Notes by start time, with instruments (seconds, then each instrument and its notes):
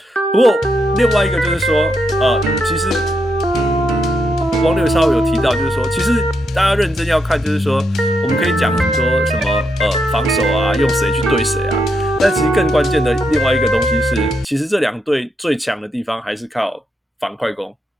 0.16 tonewheel organ G4
0.49 tonewheel organ A#4
0.62 tonewheel organ C2 G4, ride
0.96 tonewheel organ A#4, ride
1.11 hi-hat pedal, ride
1.37 tonewheel organ B4
1.45 tonewheel organ C5, ride
1.59 tonewheel organ G1 C5, ride
1.94 tonewheel organ A#4, ride
2.09 tonewheel organ G4, hi-hat pedal, ride
2.42 hollow-body jazz guitar D#3 A3 D4, ride
2.47 tonewheel organ A#4
2.56 tonewheel organ F1, ride
2.61 tonewheel organ A4
2.91 snare, ride
2.95 tonewheel organ G4
3.06 hi-hat pedal
3.40 tonewheel organ F4, ride
3.54 tonewheel organ C2, hollow-body jazz guitar D3 G#3 C#4, ride
3.88 hollow-body jazz guitar D#3 A3 D4, ride
4.03 hi-hat pedal, ride
4.37 tonewheel organ E4, ride
4.52 tonewheel organ C2, hollow-body jazz guitar A#3 E4 A4, snare, ride
4.86 kick, ride
5.02 hi-hat pedal, ride
5.35 tonewheel organ G4, ride
5.50 tonewheel organ G1 A#4, ride
5.84 ride
5.98 tonewheel organ C#2, hi-hat pedal, ride
6.33 ride
6.48 tonewheel organ C2, ride
6.82 ride
6.97 tonewheel organ A#1, hi-hat pedal, ride
7.31 ride
7.46 tonewheel organ G2, ride
7.80 ride
7.95 tonewheel organ A#4, hi-hat pedal, ride
8.29 tonewheel organ G2 C5, hollow-body jazz guitar D#3 A3 D4, ride
8.43 tonewheel organ F2 A4, ride
8.78 tonewheel organ C5, kick, ride
8.93 tonewheel organ D#2, hi-hat pedal
9.27 tonewheel organ D#5, ride
9.41 tonewheel organ C2 D5, ride
9.46 tonewheel organ D#5
9.76 ride
9.80 tonewheel organ C5
9.91 tonewheel organ A4, hi-hat pedal, ride
10.24 hollow-body jazz guitar A#3 E4 A4, ride
10.28 tonewheel organ D#5
10.40 tonewheel organ C2 C5, ride
10.74 ride
10.79 tonewheel organ A#4
10.89 hi-hat pedal, ride
11.23 hollow-body jazz guitar A#3 E4 A4, tonewheel organ G4, ride
11.37 tonewheel organ G1, ride
11.71 hollow-body jazz guitar A#3 E4 A4, ride
11.87 hi-hat pedal, ride
12.20 tonewheel organ G1, snare, ride
12.24 tonewheel organ F#4
12.35 tonewheel organ C2, hollow-body jazz guitar A#3 E4 A4
12.69 ride
12.84 hi-hat pedal, ride
13.18 tonewheel organ A#4, ride
13.33 tonewheel organ G1 C5, ride
13.67 ride
13.82 tonewheel organ C#2, hi-hat pedal, ride
14.16 hollow-body jazz guitar A#3 E4 A4, ride
14.31 tonewheel organ C2, ride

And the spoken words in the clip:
不过另外一个就是说，呃，其实网友稍微有提到，就是说，其实。大家认真要看，就是说，我们可以讲很多什么呃防守啊，用谁去对谁啊。但其实更关键的另外一个东西是，其实这两队最强的地方还是靠反快攻，